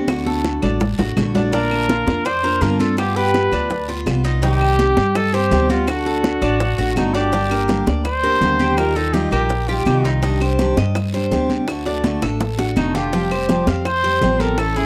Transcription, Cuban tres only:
Already playing: F#4
0.26 A4
0.63 D4
0.99 F#4
1.35 D4
1.53 D4
1.89 F4
2.26 D5
2.44 A#4
2.80 F4
3.16 G4
3.53 D4
3.89 F4
4.25 D#4
4.43 D#4
4.79 G4
5.15 D#5
5.34 C5
5.70 F#4
6.06 A4
6.42 D4
6.78 F#4
7.14 D4
7.33 D4
7.51 A#4
7.88 D5
8.23 A#4
8.60 G4
8.96 D#4
9.32 A#4
9.69 G4
10.05 D#4
10.23 D#4
10.41 C5
10.78 D#5
11.14 C5
11.86 D4
12.22 A4
12.59 F#4
12.95 F4
13.13 F4
13.31 C5
13.68 F5
14.04 C5
14.40 A4
14.76 E4

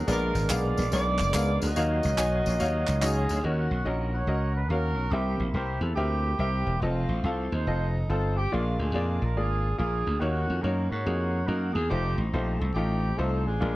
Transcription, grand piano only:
0.07 A#2 B3 G#4 A#4 D5
0.50 B3 G#4 A#4 F5
0.92 B3 G#4 A#4 D5
1.35 B3 G#4 A#4 F5
1.76 D#3 D#4 F#4 C#5 F5
2.17 D#4 F#4 C#5 G#5
2.59 D#4 F#4 C#5 F5
3.02 D#4 F#4 C#5 D#5
3.44 D#3 C#4 F#4 A#4 D#5
3.85 C#4 F#4 A#4 D#5
4.28 C#4 F#4 A#4 D#5
4.71 C#4 F#4 A#4 F5
5.13 C3 C4 G4 A#4 E5
5.55 C4 G4 A#4 C5
5.97 C4 G4 A#4 E5
6.39 C4 G4 A#4 E5
6.83 C4 F4 A4 D#5
7.25 C4 F4 A4 F5
7.67 C4 F4 A4 D#5
8.09 C4 F4 A4 C5
8.52 A#2 A#3 F4 G#4 D5
8.94 A#3 F4 G#4 D5
9.37 A#3 F4 G#4 D5
9.78 A#3 F4 G#4 A#4
10.20 D#3 A#3 D#4 F#4 C#5
10.63 A#3 D#4 F#4 C#5
11.06 A#3 D#4 F#4 G#4
11.48 A#3 D#4 F#4 A#4
11.90 A3 D#4 F4 C5
12.33 A3 D#4 F4 C5
12.76 A3 D#4 F4 G4
13.18 A3 D#4 F4 C5
13.60 A#2 G#3 D4 F4 A#4

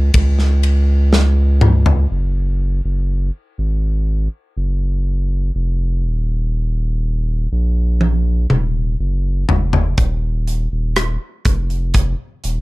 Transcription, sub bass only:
Already playing: C#2
0.14 C#2
2.11 F#1
2.85 F#1
3.58 G#1
4.57 F#1
5.55 F1
6.04 D#1
7.52 A#1
8.50 D#1
9.00 F#1
9.49 F1
9.98 D#1
10.72 D#1
11.45 F1
12.44 D#1

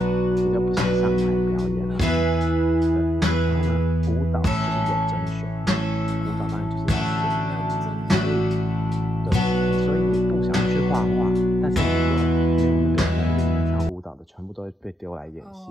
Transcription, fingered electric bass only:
Already playing: B1
0.78 B1
2.00 E2
3.22 E2
4.44 A1
5.67 A1
6.89 A1
8.11 A1
9.32 B1
10.55 B1
11.76 E2
12.98 E2

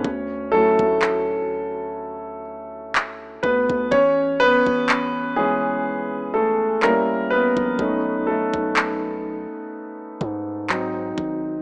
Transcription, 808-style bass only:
0.05 D2
0.79 D2
3.44 D2
3.70 D2
3.92 A1
4.67 A1
7.57 A#1
7.79 B1
8.54 B1
10.21 G#2
11.18 G#1

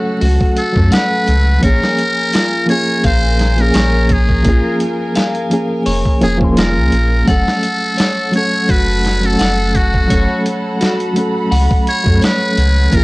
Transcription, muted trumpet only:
Already playing: F#4
0.58 A4
0.93 B4
1.64 A#4
2.70 C#5
3.06 C5
3.61 A#4
4.12 G#4
6.23 G#4
6.59 A#4
7.29 A4
8.35 C#5
8.70 B4
9.26 A4
9.76 F#4
11.89 C#5
12.25 B4
12.95 A#4

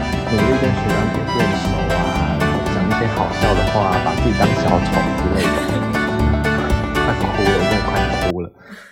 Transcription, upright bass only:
0.13 C2
0.64 G1
1.14 C2
1.65 G1
2.15 D2
2.66 A1
3.16 G1
3.42 G1
3.67 A1
3.92 B1
4.18 C2
4.68 G1
5.19 D2
5.69 A1
6.19 D2
6.70 A1
7.20 G1
7.71 A1
7.96 B1
8.21 C2

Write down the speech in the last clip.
努力跟学长姐变熟啊，然后讲一些好笑的话，嗯、把自己当小丑之类的，就是快哭了，我真的快哭了。